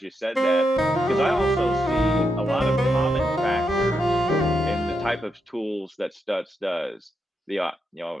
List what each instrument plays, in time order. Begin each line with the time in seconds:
0.36 tenor saxophone C4
0.76 upright bass F1, trombone D#3, tenor saxophone D#4
0.96 trombone F3, tenor saxophone F4
1.08 trombone G3, tenor saxophone G4
1.26 trombone F3, tenor saxophone F4
1.37 upright bass C2, trombone G3, tenor saxophone G4
1.57 trombone F3, tenor saxophone F4
1.87 trombone D#3, tenor saxophone D#4
1.97 upright bass A#1
2.17 upright piano F3 A#3 C#4 D#4 G#4
2.48 trombone C#3, tenor saxophone C#4
2.59 upright bass C2, trombone C3, tenor saxophone C4
2.77 trombone C3, tenor saxophone C4
2.99 upright bass D#2
3.09 upright bass E2
3.17 upright bass D#2, trombone D#3, tenor saxophone D#4
3.38 trombone F3, tenor saxophone F4
3.68 upright bass E2, trombone G3, tenor saxophone G4
3.80 upright bass A#1
3.91 trombone D#3, tenor saxophone D#4
3.98 trombone F3, tenor saxophone F4
4.28 upright piano D#3 G#3 C#4 G4 A#4, trombone G3, tenor saxophone G4, muted upright bass stroke
4.40 upright bass D#2, trombone F3, tenor saxophone F4
4.90 upright bass A#2, upright piano G#3 C#4 G4 C5 D#5
5.02 upright bass A#1
5.52 upright bass D2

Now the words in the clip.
you said that because i also see a lot of common factors in the type of tools that Stutz does the uh, you know